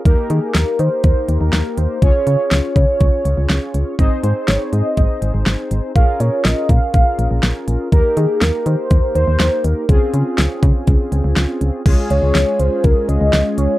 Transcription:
<<
  \new Staff \with { instrumentName = "Soft synth lead" } { \time 4/4 \key des \lydian \tempo 4 = 122 bes'8 aes'8 bes'8 c''8 c''8. bes'8. c''8 | des''4. des''4. r4 | ees''8 c''8 des''8 ees''8 ees''8. r4 r16 | f''8 des''8 ees''8 f''8 f''8. r4 r16 |
bes'8 aes'8 bes'8 c''4 c''4 bes'8 | aes'2. r4 | r8 des''4 c''8 bes'8 ees''4 des''8 | }
  \new Staff \with { instrumentName = "Analog polysynth" } { \time 4/4 \key des \lydian <bes ees' g' bes'>1 | <des' f' aes' des''>1 | <c' ees' aes' c''>1 | <des' f' aes' bes'>1 |
<bes ees' g' bes'>1 | <c' des' f' aes'>1 | <aes des' f' aes'>1 | }
  \new Staff \with { instrumentName = "FM bass" } { \clef bass \time 4/4 \key des \lydian ees,16 r16 ees16 r16 ees,16 r16 ees16 r16 ees,16 r16 ees,16 ees,16 ees,16 r16 ees,16 r16 | des,16 r16 des16 r16 des,16 r16 des16 r16 des,16 r16 des,16 des,16 des,16 r16 des,16 r16 | aes,,16 r16 aes,16 r16 aes,,16 r16 aes,16 r16 aes,,16 r16 aes,,16 aes,,16 aes,,16 r16 aes,,16 r16 | bes,,16 r16 bes,16 r16 bes,,16 r16 bes,16 r16 bes,,16 r16 bes,,16 bes,,16 bes,,16 r16 bes,,16 r16 |
ees,16 r16 ees16 r16 ees,16 r16 ees16 r16 ees,16 r16 ees,16 ees,16 ees,16 r16 ees,16 r16 | des,16 r16 des16 r16 des,16 r16 des16 r16 des,16 r16 des,16 des,16 des,16 r16 des,16 r16 | des,16 r16 des,16 des,16 des,16 r16 des,16 r16 des,16 r16 des,16 des,16 des,16 r16 des,16 r16 | }
  \new DrumStaff \with { instrumentName = "Drums" } \drummode { \time 4/4 <hh bd>8 hh8 <hh sn>8 hh8 <hh bd>8 hh8 <hh sn>8 hh8 | <hh bd>8 hh8 <hh sn>8 <hh bd>8 <hh bd>8 hh8 <hh sn>8 hh8 | <hh bd>8 hh8 <hh sn>8 hh8 <hh bd>8 hh8 <hh sn>8 hh8 | <hh bd>8 hh8 <hh sn>8 <hh bd>8 <hh bd>8 hh8 <hh sn>8 hh8 |
<hh bd>8 hh8 <hh sn>8 hh8 <hh bd>8 hh8 <hh sn>8 hh8 | <hh bd>8 hh8 <hh sn>8 <hh bd>8 <hh bd>8 hh8 <hh sn>8 hh8 | <cymc hh bd>8 hh8 <hh sn>8 hh8 <hh bd>8 hh8 <hh sn>8 hh8 | }
>>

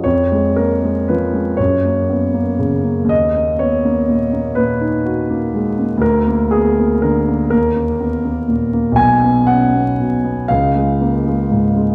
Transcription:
<<
  \new Staff \with { instrumentName = "Grand piano" } { \time 6/8 \key dis \minor \tempo 4. = 40 cis''8 bes'8 b'8 cis''4. | dis''8 cis''4 b'4. | ais'8 gis'8 ais'8 ais'4. | gis''8 fis''4 eis''4. | }
  \new Staff \with { instrumentName = "Grand piano" } { \time 6/8 \key dis \minor f,16 aes16 bes16 aes16 f16 aes16 fis,16 ais16 b16 ais16 cis16 ais16 | dis,16 ais16 b16 ais16 ais,16 ais16 ais,16 dis'16 fis'16 ais16 gis16 ais16 | d,16 ais16 b16 ais16 d16 ais16 dis,16 ais16 b16 ais16 ais,16 ais16 | b,,16 b16 cis'16 b16 b,16 b16 cis,16 gis16 ais16 gis16 gis,16 gis16 | }
>>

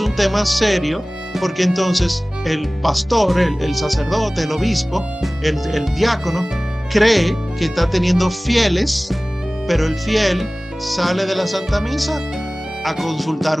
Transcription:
<<
  \new Staff \with { instrumentName = "Fiddle" } { \time 3/4 \key d \major \tempo 4 = 93 cis''8 d''8 ees''8 e''8 d''8 cis''8 | b'8 g'8 r4 b''8 g''8 | a''8 g''8 fis''8 f''8 e''8 f''8 | fis''8 e''8 d''8 cis''8 d''8 cis''8 |
b'8 g'8 r4 d''8 ees''8 | e''8 d''8 cis''8 b'8 cis''8 e''8 | d''8 e''8 fis''8 g''8 fis''8 r8 | }
  \new Staff \with { instrumentName = "Steel-string acoustic guitar" } { \time 3/4 \key d \major << { <fis b d' fis'>4 b8 d'4 fis'8 | b8 d'8 b8 d'4 g'8 | cis'8 e'8 cis'4. a'8 | a8 d'8 a8 d'4 fis'8 |
b8 d'8 b8 d'4 g'8 | cis'8 e'8 cis'8 e'4 a'8 | a8 d'8 a8 d'4 fis'8 | } \\ { b,4 fis4 fis,4 | g,4 g4 d4 | a,4 e4 a,4 | d4 fis4 a,4 |
g,4 g4 d4 | a,4 e4 a,4 | d4 fis4 a,4 | } >> }
  \new Staff \with { instrumentName = "Fingered electric bass" } { \clef bass \time 3/4 \key d \major b,,2. | g,,4 cis,4 b,,4 | a,,4 b,,4 cis,4 | d,4 b,,4 a,,4 |
g,,4 cis,4 b,,4 | a,,2. | d,2. | }
  \new DrumStaff \with { instrumentName = "Drums" } \drummode { \time 3/4 <bd cymr>4 cymr4 <cymr sn>4 | <bd cymr>4 cymr4 <cymr sn>4 | <bd cymr>4 cymr4 <cymr sn>4 | <bd cymr>4 cymr4 <cymr sn>4 |
<bd cymr>4 cymr4 <cymr sn>4 | <bd cymr>4 cymr4 <cymr sn>4 | <bd cymr>4 cymr4 \tuplet 3/2 { sn8 sn8 sn8 } | }
>>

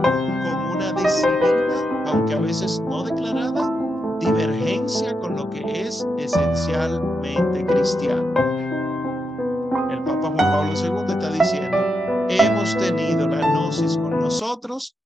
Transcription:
<<
  \new Staff \with { instrumentName = "Grand piano" } { \time 3/4 \key a \dorian \tempo 4 = 88 << { r2. | r2 <a'' c''' e'''>4 | r2. | r2. |
r2 <g'' c''' ees'''>4 | r2. | r2. | } \\ { c''4. ees''16 c''16 b'4 | a'2~ a'8 r8 | a'2. | d''4. c''8 b'4 |
c''2. | fis''4. e''8 d''4 | e''4. a''4. | } >> }
  \new Staff \with { instrumentName = "Grand piano" } { \time 3/4 \key a \dorian \tuplet 3/2 { c8 g8 c'8 ees'8 g'8 ees'8 g'8 ees'8 c'8 } | \tuplet 3/2 { a,8 e8 a8 c'8 e'8 c'8 e'8 c'8 a8 } | a,8 b8 a8 g8 a8 b8 | e,8 b8 g8 fis8 g8 b8 |
c8 ees'8 c'8 b8 c'8 ees'8 | g,8 b8 g8 fis8 g8 b8 | a,8 b8 e8 d8 e8 b8 | }
>>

